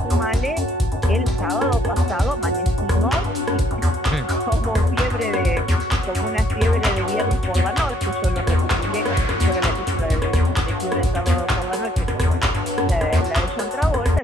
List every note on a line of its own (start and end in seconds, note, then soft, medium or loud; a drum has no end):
0.00 14.19 F#4 medium
0.00 14.19 C#5 medium
0.00 14.19 F#5 medium
0.00 3.57 A5 medium
0.10 0.17 E2 loud
0.10 closed hi-hat medium
0.10 open hi-hat loud
0.22 closed hi-hat soft
0.33 0.37 F#2 medium
0.33 kick loud
0.33 snare loud
0.33 closed hi-hat medium
0.45 closed hi-hat soft
0.57 0.63 F#2 medium
0.57 closed hi-hat medium
0.57 open hi-hat loud
0.68 closed hi-hat soft
0.80 kick loud
0.80 closed hi-hat medium
0.92 0.96 F#2 medium
0.92 closed hi-hat soft
1.02 1.17 E2 medium
1.02 kick medium
1.02 cross-stick medium
1.02 closed hi-hat medium
1.02 open hi-hat loud
1.15 1.21 F#2 medium
1.15 closed hi-hat soft
1.26 1.30 F#2 medium
1.26 kick loud
1.26 snare loud
1.26 closed hi-hat medium
1.38 1.63 G2 medium
1.38 closed hi-hat soft
1.50 closed hi-hat medium
1.50 open hi-hat loud
1.61 1.71 F#2 medium
1.61 cross-stick medium
1.61 closed hi-hat soft
1.72 kick loud
1.72 closed hi-hat medium
1.85 1.89 F#2 medium
1.85 cross-stick medium
1.85 closed hi-hat soft
1.96 2.03 E2 loud
1.96 snare soft
1.96 closed hi-hat medium
1.96 open hi-hat loud
2.08 snare soft
2.08 closed hi-hat soft
2.19 2.23 F#2 medium
2.19 kick loud
2.19 snare loud
2.19 closed hi-hat medium
2.31 closed hi-hat soft
2.42 2.49 F#2 medium
2.42 closed hi-hat medium
2.42 open hi-hat loud
2.54 open hi-hat medium
2.66 kick loud
2.66 closed hi-hat medium
2.78 2.82 F#2 medium
2.78 closed hi-hat soft
2.89 3.02 E2 medium
2.89 kick medium
2.89 cross-stick medium
2.89 closed hi-hat medium
2.89 open hi-hat loud
3.01 3.07 F#2 medium
3.01 closed hi-hat soft
3.12 3.16 F#2 medium
3.12 kick loud
3.12 snare loud
3.12 clap loud
3.12 closed hi-hat medium
3.24 3.49 G2 medium
3.24 closed hi-hat soft
3.35 closed hi-hat medium
3.35 open hi-hat loud
3.47 3.57 F#2 loud
3.47 cross-stick medium
3.47 closed hi-hat soft
3.54 11.01 C#6 medium
3.58 kick loud
3.58 closed hi-hat medium
3.71 3.75 F#2 medium
3.71 closed hi-hat soft
3.82 3.89 E2 loud
3.82 closed hi-hat medium
3.82 open hi-hat loud
3.94 closed hi-hat soft
4.05 4.09 F#2 medium
4.05 kick loud
4.05 snare loud
4.05 clap loud
4.05 closed hi-hat medium
4.17 closed hi-hat soft
4.29 4.35 F#2 medium
4.29 closed hi-hat medium
4.29 open hi-hat loud
4.41 closed hi-hat soft
4.52 kick loud
4.52 closed hi-hat medium
4.64 4.68 F#2 medium
4.64 closed hi-hat soft
4.75 4.89 E2 medium
4.75 kick medium
4.75 cross-stick medium
4.75 closed hi-hat medium
4.75 open hi-hat medium
4.87 4.93 F#2 medium
4.87 closed hi-hat soft
4.98 5.02 F#2 medium
4.98 kick loud
4.98 snare loud
4.98 clap loud
4.98 closed hi-hat medium
5.10 5.35 G2 medium
5.10 closed hi-hat soft
5.21 closed hi-hat medium
5.21 open hi-hat medium
5.33 5.43 F#2 medium
5.33 cross-stick medium
5.33 closed hi-hat soft
5.45 kick loud
5.45 closed hi-hat medium
5.57 5.61 F#2 medium
5.57 cross-stick medium
5.57 closed hi-hat soft
5.68 5.75 E2 loud
5.68 snare soft
5.68 closed hi-hat medium
5.68 open hi-hat medium
5.80 snare soft
5.80 closed hi-hat soft
5.91 5.96 F#2 medium
5.91 kick loud
5.91 snare loud
5.91 clap loud
5.91 closed hi-hat medium
6.03 closed hi-hat soft
6.15 6.21 F#2 medium
6.15 closed hi-hat medium
6.15 open hi-hat loud
6.27 open hi-hat medium
6.38 kick loud
6.38 closed hi-hat medium
6.50 6.54 F#2 medium
6.50 closed hi-hat soft
6.61 6.75 E2 loud
6.61 kick medium
6.61 cross-stick medium
6.61 closed hi-hat medium
6.61 open hi-hat medium
6.73 6.79 F#2 medium
6.73 closed hi-hat soft
6.84 6.89 F#2 medium
6.84 kick loud
6.84 snare loud
6.84 clap loud
6.84 closed hi-hat medium
6.96 7.21 G2 medium
6.96 closed hi-hat soft
7.08 closed hi-hat medium
7.08 open hi-hat medium
7.20 7.29 F#2 medium
7.20 cross-stick medium
7.20 closed hi-hat soft
7.31 kick loud
7.31 closed hi-hat medium
7.43 7.47 F#2 medium
7.43 closed hi-hat soft
7.54 7.61 E2 loud
7.54 closed hi-hat medium
7.54 open hi-hat loud
7.66 closed hi-hat soft
7.77 7.82 F#2 medium
7.77 kick loud
7.77 snare loud
7.77 clap loud
7.77 closed hi-hat medium
7.89 closed hi-hat soft
8.01 8.07 F#2 medium
8.01 closed hi-hat medium
8.01 open hi-hat medium
8.13 closed hi-hat soft
8.24 kick loud
8.24 closed hi-hat medium
8.24 noise sweep medium
8.36 8.40 F#2 medium
8.36 closed hi-hat soft
8.47 8.61 E2 loud
8.47 kick medium
8.47 cross-stick medium
8.47 closed hi-hat medium
8.47 open hi-hat loud
8.59 8.66 F#2 medium
8.59 closed hi-hat soft
8.71 8.75 F#2 medium
8.71 kick loud
8.71 snare loud
8.71 clap loud
8.71 closed hi-hat medium
8.82 9.07 G2 medium
8.82 closed hi-hat soft
8.94 closed hi-hat medium
8.94 open hi-hat loud
9.06 9.15 F#2 medium
9.06 cross-stick medium
9.06 closed hi-hat soft
9.17 kick loud
9.17 closed hi-hat medium
9.17 closed hi-hat loud
9.29 9.33 F#2 medium
9.29 cross-stick medium
9.29 closed hi-hat soft
9.40 9.47 E2 loud
9.40 snare soft
9.40 closed hi-hat medium
9.40 open hi-hat loud
9.52 snare soft
9.52 closed hi-hat soft
9.64 9.68 F#2 medium
9.64 kick loud
9.64 snare loud
9.64 clap loud
9.64 closed hi-hat medium
9.75 closed hi-hat soft
9.87 9.93 F#2 medium
9.87 closed hi-hat medium
9.87 open hi-hat loud
9.99 kick medium
9.99 open hi-hat medium
10.10 10.17 F#2 medium
10.10 kick loud
10.10 closed hi-hat medium
10.22 10.26 F#2 medium
10.22 cross-stick medium
10.22 closed hi-hat soft
10.33 10.47 E2 loud
10.33 kick medium
10.33 cross-stick medium
10.33 closed hi-hat medium
10.33 open hi-hat loud
10.45 10.51 F#2 medium
10.45 closed hi-hat soft
10.57 10.61 F#2 medium
10.57 kick loud
10.57 cross-stick soft
10.57 snare loud
10.57 clap loud
10.57 closed hi-hat medium
10.68 10.93 G2 medium
10.68 closed hi-hat soft
10.80 closed hi-hat medium
10.80 open hi-hat loud
10.92 11.01 F#2 loud
10.92 cross-stick medium
10.92 closed hi-hat soft
10.99 14.19 A5 medium
11.03 kick loud
11.03 closed hi-hat medium
11.15 11.19 F#2 medium
11.15 closed hi-hat soft
11.26 11.33 E2 loud
11.26 cross-stick soft
11.26 closed hi-hat medium
11.26 open hi-hat loud
11.38 closed hi-hat soft
11.50 11.54 F#2 medium
11.50 kick loud
11.50 snare loud
11.50 clap loud
11.50 closed hi-hat medium
11.62 closed hi-hat soft
11.73 cross-stick medium
11.73 closed hi-hat medium
11.73 open hi-hat loud
11.85 closed hi-hat soft
11.96 12.03 F#2 medium
11.96 kick loud
11.96 closed hi-hat medium
12.08 12.12 F#2 medium
12.08 cross-stick medium
12.08 closed hi-hat soft
12.19 12.33 E2 loud
12.19 kick medium
12.19 cross-stick medium
12.19 closed hi-hat medium
12.19 open hi-hat loud
12.31 12.38 F#2 medium
12.31 closed hi-hat soft
12.43 12.47 F#2 medium
12.43 kick loud
12.43 cross-stick soft
12.43 snare loud
12.43 clap loud
12.43 closed hi-hat loud
12.43 closed hi-hat medium
12.55 12.79 G2 medium
12.55 closed hi-hat soft
12.66 closed hi-hat medium
12.66 open hi-hat loud
12.78 12.87 F#2 loud
12.78 cross-stick medium
12.78 closed hi-hat soft
12.89 kick loud
12.89 closed hi-hat medium
13.01 13.05 F#2 medium
13.01 cross-stick medium
13.01 closed hi-hat soft
13.13 13.19 E2 loud
13.13 cross-stick soft
13.13 snare soft
13.13 closed hi-hat medium
13.13 open hi-hat loud
13.24 snare soft
13.24 closed hi-hat soft
13.36 13.40 F#2 medium
13.36 kick loud
13.36 snare loud
13.36 clap loud
13.36 closed hi-hat medium
13.48 closed hi-hat soft
13.59 cross-stick medium
13.59 closed hi-hat medium
13.59 open hi-hat loud
13.71 open hi-hat medium
13.82 13.89 F#2 medium
13.82 kick loud
13.82 closed hi-hat medium
13.94 13.98 F#2 medium
13.94 cross-stick medium
13.94 closed hi-hat soft
14.06 14.19 E2 loud
14.06 kick medium
14.06 cross-stick medium
14.06 closed hi-hat medium
14.06 open hi-hat loud